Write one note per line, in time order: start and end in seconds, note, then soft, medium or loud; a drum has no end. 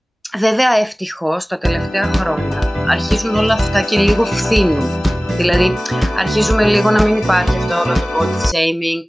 1.64 1.84 E1 medium
1.64 1.87 G3 medium
1.64 1.94 G3 medium
1.64 1.94 B3 medium
1.64 1.88 D4 medium
1.64 1.94 D4 medium
1.64 1.88 E4 medium
1.64 1.94 E4 medium
1.64 1.88 B4 medium
1.64 1.95 B4 medium
1.64 5.49 D5 medium
1.64 5.49 G5 medium
1.64 5.49 E6 medium
1.64 kick medium
1.64 closed hi-hat medium
1.89 muted clean electric guitar stroke soft
2.02 2.11 E2 medium
2.02 2.39 G3 medium
2.02 2.12 G3 medium
2.02 2.39 B3 medium
2.02 2.40 D4 medium
2.02 2.12 D4 medium
2.02 2.12 E4 medium
2.02 2.40 E4 medium
2.02 2.12 B4 medium
2.02 2.40 B4 medium
2.02 closed hi-hat soft
2.13 muted clean electric guitar stroke soft
2.13 kick loud
2.13 snare medium
2.13 clap medium
2.13 closed hi-hat soft
2.26 muted clean electric guitar stroke medium
2.37 2.57 G1 medium
2.37 2.58 G3 medium
2.37 2.50 D4 medium
2.37 2.49 E4 medium
2.37 2.49 B4 medium
2.50 3.27 G3 medium
2.50 3.27 B3 medium
2.50 3.27 D4 medium
2.50 3.27 E4 medium
2.50 3.28 B4 medium
2.50 muted clean electric guitar stroke soft
2.50 closed hi-hat soft
2.62 muted clean electric guitar stroke soft
2.62 kick loud
2.62 closed hi-hat medium
2.75 2.84 E1 medium
2.75 2.85 G3 medium
2.75 2.85 D4 medium
2.75 2.86 E4 medium
2.75 2.86 B4 medium
2.86 3.05 E2 medium
2.86 muted clean electric guitar stroke soft
2.99 muted clean electric guitar stroke soft
2.99 closed hi-hat soft
3.10 muted clean electric guitar stroke soft
3.10 kick loud
3.10 snare loud
3.10 clap medium
3.10 closed hi-hat medium
3.24 muted clean electric guitar stroke soft
3.34 3.54 D#1 medium
3.34 3.55 G3 medium
3.34 3.48 D4 medium
3.34 3.47 E4 medium
3.34 3.47 B4 medium
3.34 snare soft
3.48 muted clean electric guitar stroke soft
3.48 closed hi-hat soft
3.58 3.78 E1 medium
3.58 3.88 G3 medium
3.58 3.81 G3 medium
3.58 3.88 B3 medium
3.58 3.88 D4 medium
3.58 3.82 D4 medium
3.58 3.88 E4 medium
3.58 3.82 E4 medium
3.58 3.88 B4 medium
3.58 3.82 B4 medium
3.58 kick medium
3.58 closed hi-hat medium
3.83 muted clean electric guitar stroke soft
3.83 open hi-hat medium
3.95 4.05 E2 loud
3.95 4.33 G3 medium
3.95 4.06 G3 soft
3.95 4.33 B3 medium
3.95 4.34 D4 medium
3.95 4.06 D4 soft
3.95 4.34 E4 medium
3.95 4.07 E4 soft
3.95 4.07 B4 medium
3.95 4.34 B4 medium
3.95 closed hi-hat soft
4.07 muted clean electric guitar stroke soft
4.07 kick loud
4.07 snare medium
4.07 clap medium
4.07 closed hi-hat medium
4.21 muted clean electric guitar stroke soft
4.31 4.50 B1 medium
4.31 4.52 G3 medium
4.31 4.45 D4 medium
4.31 4.44 E4 medium
4.31 4.44 B4 medium
4.31 open hi-hat medium
4.44 5.21 G3 medium
4.44 5.21 B3 medium
4.44 5.21 D4 medium
4.44 5.21 E4 medium
4.44 5.03 B4 medium
4.44 muted clean electric guitar stroke soft
4.44 closed hi-hat soft
4.55 muted clean electric guitar stroke soft
4.55 kick medium
4.55 closed hi-hat medium
4.69 4.78 E1 medium
4.69 4.78 G3 medium
4.69 4.79 D4 medium
4.69 4.80 E4 medium
4.69 4.80 B4 medium
4.80 4.99 E2 medium
4.80 4.98 G3 medium
4.80 4.92 D4 medium
4.80 4.92 E4 medium
4.80 4.92 B4 medium
4.80 open hi-hat medium
4.93 muted clean electric guitar stroke soft
4.93 closed hi-hat soft
5.04 5.23 E1 medium
5.04 5.28 F#4 medium
5.04 5.28 B4 medium
5.04 muted clean electric guitar stroke soft
5.04 kick loud
5.04 snare loud
5.04 clap medium
5.04 closed hi-hat medium
5.18 muted clean electric guitar stroke soft
5.29 5.48 A#1 medium
5.29 5.49 G3 medium
5.29 5.41 D4 medium
5.29 5.41 E4 medium
5.29 5.76 A4 medium
5.29 5.40 B4 medium
5.29 5.75 D5 medium
5.29 snare soft
5.29 open hi-hat medium
5.42 muted clean electric guitar stroke soft
5.42 closed hi-hat soft
5.52 5.72 B1 loud
5.52 5.76 A3 medium
5.52 5.83 A3 medium
5.52 5.83 B3 medium
5.52 5.76 D4 medium
5.52 5.83 D4 medium
5.52 5.76 F#4 medium
5.52 5.83 F#4 medium
5.52 8.52 B4 medium
5.52 5.76 B4 medium
5.52 5.83 B4 loud
5.52 8.52 A5 medium
5.52 8.52 D6 medium
5.52 kick medium
5.52 closed hi-hat medium
5.77 open hi-hat medium
5.90 5.99 B2 medium
5.90 6.28 A3 medium
5.90 6.00 A3 medium
5.90 6.28 B3 medium
5.90 5.96 C4 medium
5.90 6.01 D4 medium
5.90 6.01 F#4 medium
5.90 6.28 F#4 medium
5.90 6.01 B4 medium
5.90 6.29 B4 medium
5.90 closed hi-hat soft
5.97 6.31 D4 medium
6.02 kick loud
6.02 snare medium
6.02 clap medium
6.02 closed hi-hat medium
6.15 muted clean electric guitar stroke soft
6.25 6.45 D2 medium
6.25 6.46 A3 medium
6.25 6.39 D4 medium
6.25 6.39 F#4 medium
6.25 6.38 B4 medium
6.25 open hi-hat medium
6.39 7.15 A3 medium
6.39 7.15 B3 medium
6.39 7.15 D4 medium
6.39 7.16 F#4 medium
6.39 7.16 B4 medium
6.39 muted clean electric guitar stroke soft
6.39 closed hi-hat soft
6.50 muted clean electric guitar stroke medium
6.50 kick medium
6.50 closed hi-hat medium
6.64 6.72 B1 medium
6.64 6.74 A3 medium
6.64 6.74 D4 medium
6.64 6.75 F#4 medium
6.64 6.75 B4 medium
6.74 6.93 B2 loud
6.74 6.93 A3 medium
6.74 6.89 D4 medium
6.74 6.89 F#4 medium
6.74 6.88 B4 medium
6.74 open hi-hat medium
6.88 muted clean electric guitar stroke soft
6.88 closed hi-hat soft
6.98 kick medium
6.98 snare loud
6.98 clap loud
6.98 closed hi-hat soft
7.14 muted clean electric guitar stroke soft
7.22 7.41 A#1 medium
7.22 7.45 A3 medium
7.22 7.38 D4 medium
7.22 7.38 F#4 medium
7.22 7.37 B4 medium
7.22 open hi-hat medium
7.36 muted clean electric guitar stroke soft
7.36 closed hi-hat soft
7.47 7.66 B1 loud
7.47 7.77 A3 medium
7.47 7.71 A3 medium
7.47 7.77 B3 medium
7.47 7.77 D4 medium
7.47 7.71 D4 medium
7.47 7.77 F#4 medium
7.47 7.71 F#4 loud
7.47 7.77 B4 loud
7.47 7.71 B4 medium
7.47 kick loud
7.47 closed hi-hat medium
7.70 open hi-hat medium
7.85 7.94 B2 medium
7.85 8.22 A3 medium
7.85 7.96 A3 soft
7.85 8.22 B3 medium
7.85 8.22 D4 medium
7.85 7.96 D4 medium
7.85 8.23 F#4 medium
7.85 7.96 F#4 soft
7.85 8.23 B4 medium
7.85 7.96 B4 medium
7.85 closed hi-hat soft
7.95 muted clean electric guitar stroke soft
7.95 kick loud
7.95 snare loud
7.95 clap medium
7.95 closed hi-hat medium
8.11 muted clean electric guitar stroke soft
8.20 8.39 F#2 medium
8.20 8.41 A3 medium
8.20 8.35 D4 medium
8.20 8.34 F#4 medium
8.20 8.34 B4 medium
8.20 open hi-hat medium
8.33 8.52 A3 medium
8.33 8.52 B3 medium
8.33 8.52 D4 medium
8.33 8.52 F#4 medium
8.33 8.39 A#4 medium
8.33 muted clean electric guitar stroke soft
8.33 closed hi-hat soft
8.40 8.52 B4 medium
8.40 closed hi-hat medium
8.44 muted clean electric guitar stroke soft
8.44 kick loud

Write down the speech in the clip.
Βέβαια, ευτυχώς τα τελευταία χρόνια αρχίζουν όλα αυτά και λίγο φθήνουν. Δηλαδή, αρχίζουμε λίγο να μην υπάρχει αυτό όλο το body shaming